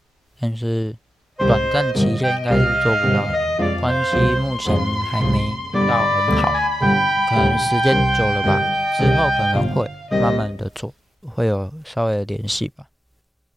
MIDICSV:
0, 0, Header, 1, 5, 480
1, 0, Start_track
1, 0, Key_signature, -3, "minor"
1, 0, Tempo, 547445
1, 1228, Time_signature, 4, 2, 24, 8
1, 3142, Tempo, 540054
1, 6982, Tempo, 548948
1, 11316, End_track
2, 0, Start_track
2, 0, Title_t, "Violin"
2, 0, Program_c, 0, 40
2, 1229, Note_on_c, 0, 75, 80
2, 3151, Note_on_c, 0, 77, 77
2, 3165, Note_off_c, 0, 75, 0
2, 3614, Note_on_c, 0, 84, 103
2, 3627, Note_off_c, 0, 77, 0
2, 5068, Note_on_c, 0, 83, 107
2, 5082, Note_off_c, 0, 84, 0
2, 6966, Note_off_c, 0, 83, 0
2, 6971, Note_on_c, 0, 84, 78
2, 7466, Note_on_c, 0, 75, 75
2, 7479, Note_off_c, 0, 84, 0
2, 8431, Note_on_c, 0, 77, 65
2, 8444, Note_off_c, 0, 75, 0
2, 8903, Note_off_c, 0, 77, 0
2, 8908, Note_on_c, 0, 75, 56
2, 9133, Note_off_c, 0, 75, 0
2, 11316, End_track
3, 0, Start_track
3, 0, Title_t, "Bandoneon"
3, 0, Program_c, 1, 23
3, 1221, Note_on_c, 1, 72, 84
3, 1671, Note_off_c, 1, 72, 0
3, 1960, Note_on_c, 1, 79, 75
3, 2065, Note_off_c, 1, 79, 0
3, 2201, Note_on_c, 1, 77, 88
3, 2924, Note_on_c, 1, 75, 78
3, 2932, Note_off_c, 1, 77, 0
3, 3137, Note_off_c, 1, 75, 0
3, 3169, Note_on_c, 1, 74, 68
3, 3272, Note_off_c, 1, 74, 0
3, 3405, Note_on_c, 1, 72, 67
3, 3843, Note_off_c, 1, 72, 0
3, 5063, Note_on_c, 1, 74, 79
3, 5772, Note_on_c, 1, 80, 73
3, 5802, Note_off_c, 1, 74, 0
3, 5882, Note_off_c, 1, 80, 0
3, 6020, Note_on_c, 1, 79, 91
3, 8387, Note_off_c, 1, 79, 0
3, 8914, Note_on_c, 1, 75, 68
3, 9136, Note_off_c, 1, 75, 0
3, 11316, End_track
4, 0, Start_track
4, 0, Title_t, "Nylon-string guitar"
4, 0, Program_c, 2, 24
4, 1229, Note_on_c, 2, 48, 61
4, 1234, Note_on_c, 2, 51, 64
4, 1234, Note_on_c, 2, 55, 68
4, 1234, Note_on_c, 2, 60, 74
4, 1235, Note_on_c, 2, 67, 74
4, 1308, Note_off_c, 2, 48, 0
4, 1310, Note_off_c, 2, 51, 0
4, 1310, Note_off_c, 2, 55, 0
4, 1310, Note_off_c, 2, 60, 0
4, 1310, Note_off_c, 2, 67, 0
4, 1705, Note_on_c, 2, 48, 65
4, 1706, Note_on_c, 2, 51, 73
4, 1709, Note_on_c, 2, 55, 71
4, 1714, Note_on_c, 2, 67, 75
4, 1717, Note_on_c, 2, 60, 81
4, 1785, Note_off_c, 2, 48, 0
4, 1786, Note_off_c, 2, 51, 0
4, 1787, Note_off_c, 2, 55, 0
4, 1790, Note_off_c, 2, 67, 0
4, 1791, Note_off_c, 2, 60, 0
4, 2187, Note_on_c, 2, 48, 69
4, 2188, Note_on_c, 2, 55, 80
4, 2193, Note_on_c, 2, 51, 75
4, 2194, Note_on_c, 2, 67, 77
4, 2195, Note_on_c, 2, 60, 77
4, 2264, Note_off_c, 2, 48, 0
4, 2264, Note_off_c, 2, 55, 0
4, 2267, Note_off_c, 2, 51, 0
4, 2268, Note_off_c, 2, 60, 0
4, 2268, Note_off_c, 2, 67, 0
4, 2655, Note_on_c, 2, 48, 62
4, 2659, Note_on_c, 2, 51, 65
4, 2661, Note_on_c, 2, 55, 69
4, 2662, Note_on_c, 2, 67, 79
4, 2666, Note_on_c, 2, 60, 70
4, 2738, Note_off_c, 2, 48, 0
4, 2740, Note_off_c, 2, 51, 0
4, 2740, Note_off_c, 2, 55, 0
4, 2741, Note_off_c, 2, 67, 0
4, 2743, Note_off_c, 2, 60, 0
4, 3144, Note_on_c, 2, 48, 59
4, 3144, Note_on_c, 2, 53, 67
4, 3145, Note_on_c, 2, 60, 66
4, 3147, Note_on_c, 2, 65, 81
4, 3150, Note_on_c, 2, 56, 69
4, 3222, Note_off_c, 2, 48, 0
4, 3223, Note_off_c, 2, 53, 0
4, 3223, Note_off_c, 2, 60, 0
4, 3224, Note_off_c, 2, 65, 0
4, 3225, Note_off_c, 2, 56, 0
4, 3618, Note_on_c, 2, 48, 80
4, 3620, Note_on_c, 2, 53, 78
4, 3622, Note_on_c, 2, 56, 76
4, 3622, Note_on_c, 2, 60, 83
4, 3623, Note_on_c, 2, 65, 88
4, 3700, Note_off_c, 2, 48, 0
4, 3701, Note_off_c, 2, 53, 0
4, 3702, Note_off_c, 2, 56, 0
4, 3702, Note_off_c, 2, 60, 0
4, 3703, Note_off_c, 2, 65, 0
4, 4098, Note_on_c, 2, 48, 73
4, 4104, Note_on_c, 2, 53, 74
4, 4104, Note_on_c, 2, 56, 73
4, 4107, Note_on_c, 2, 60, 82
4, 4114, Note_on_c, 2, 65, 78
4, 4180, Note_off_c, 2, 48, 0
4, 4183, Note_off_c, 2, 53, 0
4, 4183, Note_off_c, 2, 56, 0
4, 4185, Note_off_c, 2, 60, 0
4, 4188, Note_off_c, 2, 65, 0
4, 4586, Note_on_c, 2, 48, 67
4, 4589, Note_on_c, 2, 53, 70
4, 4591, Note_on_c, 2, 56, 70
4, 4591, Note_on_c, 2, 60, 70
4, 4595, Note_on_c, 2, 65, 82
4, 4663, Note_off_c, 2, 48, 0
4, 4664, Note_off_c, 2, 53, 0
4, 4665, Note_off_c, 2, 56, 0
4, 4665, Note_off_c, 2, 60, 0
4, 4668, Note_off_c, 2, 65, 0
4, 5048, Note_on_c, 2, 47, 71
4, 5051, Note_on_c, 2, 50, 79
4, 5051, Note_on_c, 2, 59, 81
4, 5052, Note_on_c, 2, 55, 74
4, 5058, Note_on_c, 2, 67, 74
4, 5133, Note_off_c, 2, 47, 0
4, 5135, Note_off_c, 2, 50, 0
4, 5135, Note_off_c, 2, 55, 0
4, 5135, Note_off_c, 2, 59, 0
4, 5138, Note_off_c, 2, 67, 0
4, 5527, Note_on_c, 2, 47, 76
4, 5534, Note_on_c, 2, 50, 87
4, 5534, Note_on_c, 2, 59, 85
4, 5539, Note_on_c, 2, 55, 85
4, 5540, Note_on_c, 2, 67, 80
4, 5612, Note_off_c, 2, 47, 0
4, 5615, Note_off_c, 2, 59, 0
4, 5616, Note_off_c, 2, 50, 0
4, 5618, Note_off_c, 2, 55, 0
4, 5618, Note_off_c, 2, 67, 0
4, 6012, Note_on_c, 2, 47, 72
4, 6016, Note_on_c, 2, 50, 68
4, 6018, Note_on_c, 2, 55, 78
4, 6021, Note_on_c, 2, 59, 80
4, 6025, Note_on_c, 2, 67, 85
4, 6094, Note_off_c, 2, 47, 0
4, 6097, Note_off_c, 2, 50, 0
4, 6097, Note_off_c, 2, 55, 0
4, 6099, Note_off_c, 2, 59, 0
4, 6101, Note_off_c, 2, 67, 0
4, 6492, Note_on_c, 2, 47, 71
4, 6497, Note_on_c, 2, 50, 71
4, 6498, Note_on_c, 2, 59, 77
4, 6498, Note_on_c, 2, 67, 76
4, 6500, Note_on_c, 2, 55, 79
4, 6575, Note_off_c, 2, 47, 0
4, 6577, Note_off_c, 2, 50, 0
4, 6578, Note_off_c, 2, 59, 0
4, 6578, Note_off_c, 2, 67, 0
4, 6579, Note_off_c, 2, 55, 0
4, 6982, Note_on_c, 2, 48, 68
4, 6983, Note_on_c, 2, 51, 69
4, 6984, Note_on_c, 2, 60, 70
4, 6986, Note_on_c, 2, 55, 67
4, 6988, Note_on_c, 2, 67, 76
4, 7059, Note_off_c, 2, 48, 0
4, 7060, Note_off_c, 2, 51, 0
4, 7060, Note_off_c, 2, 60, 0
4, 7061, Note_off_c, 2, 55, 0
4, 7062, Note_off_c, 2, 67, 0
4, 7450, Note_on_c, 2, 48, 68
4, 7459, Note_on_c, 2, 51, 82
4, 7459, Note_on_c, 2, 55, 82
4, 7461, Note_on_c, 2, 60, 79
4, 7466, Note_on_c, 2, 67, 86
4, 7533, Note_off_c, 2, 48, 0
4, 7537, Note_off_c, 2, 51, 0
4, 7537, Note_off_c, 2, 55, 0
4, 7538, Note_off_c, 2, 60, 0
4, 7541, Note_off_c, 2, 67, 0
4, 7927, Note_on_c, 2, 51, 73
4, 7931, Note_on_c, 2, 55, 75
4, 7932, Note_on_c, 2, 48, 76
4, 7933, Note_on_c, 2, 60, 86
4, 7939, Note_on_c, 2, 67, 81
4, 8011, Note_off_c, 2, 51, 0
4, 8013, Note_off_c, 2, 48, 0
4, 8013, Note_off_c, 2, 55, 0
4, 8014, Note_off_c, 2, 60, 0
4, 8017, Note_off_c, 2, 67, 0
4, 8410, Note_on_c, 2, 55, 64
4, 8420, Note_on_c, 2, 59, 73
4, 8426, Note_on_c, 2, 65, 74
4, 8496, Note_off_c, 2, 55, 0
4, 8501, Note_off_c, 2, 59, 0
4, 8504, Note_off_c, 2, 65, 0
4, 8910, Note_on_c, 2, 48, 60
4, 8911, Note_on_c, 2, 55, 66
4, 8912, Note_on_c, 2, 51, 65
4, 8916, Note_on_c, 2, 60, 68
4, 8925, Note_on_c, 2, 67, 77
4, 9103, Note_off_c, 2, 48, 0
4, 9103, Note_off_c, 2, 55, 0
4, 9104, Note_off_c, 2, 51, 0
4, 9106, Note_off_c, 2, 60, 0
4, 9110, Note_off_c, 2, 67, 0
4, 11316, End_track
5, 0, Start_track
5, 0, Title_t, "Double bass"
5, 0, Program_c, 3, 43
5, 1230, Note_on_c, 3, 36, 77
5, 1431, Note_off_c, 3, 36, 0
5, 1710, Note_on_c, 3, 31, 77
5, 1910, Note_off_c, 3, 31, 0
5, 2186, Note_on_c, 3, 36, 84
5, 2386, Note_off_c, 3, 36, 0
5, 2662, Note_on_c, 3, 31, 76
5, 2864, Note_off_c, 3, 31, 0
5, 2900, Note_on_c, 3, 39, 48
5, 3132, Note_off_c, 3, 39, 0
5, 3138, Note_on_c, 3, 41, 72
5, 3343, Note_off_c, 3, 41, 0
5, 3619, Note_on_c, 3, 36, 82
5, 3824, Note_off_c, 3, 36, 0
5, 4101, Note_on_c, 3, 41, 88
5, 4304, Note_off_c, 3, 41, 0
5, 4575, Note_on_c, 3, 36, 87
5, 4780, Note_off_c, 3, 36, 0
5, 4822, Note_on_c, 3, 29, 48
5, 5049, Note_off_c, 3, 29, 0
5, 5055, Note_on_c, 3, 31, 76
5, 5260, Note_off_c, 3, 31, 0
5, 5540, Note_on_c, 3, 38, 85
5, 5741, Note_off_c, 3, 38, 0
5, 6013, Note_on_c, 3, 31, 92
5, 6218, Note_off_c, 3, 31, 0
5, 6501, Note_on_c, 3, 38, 84
5, 6703, Note_off_c, 3, 38, 0
5, 6742, Note_on_c, 3, 34, 48
5, 6972, Note_off_c, 3, 34, 0
5, 6977, Note_on_c, 3, 36, 80
5, 7179, Note_off_c, 3, 36, 0
5, 7453, Note_on_c, 3, 31, 84
5, 7657, Note_off_c, 3, 31, 0
5, 7934, Note_on_c, 3, 36, 83
5, 8138, Note_off_c, 3, 36, 0
5, 8417, Note_on_c, 3, 31, 75
5, 8625, Note_off_c, 3, 31, 0
5, 8905, Note_on_c, 3, 36, 45
5, 9109, Note_off_c, 3, 36, 0
5, 11316, End_track
0, 0, End_of_file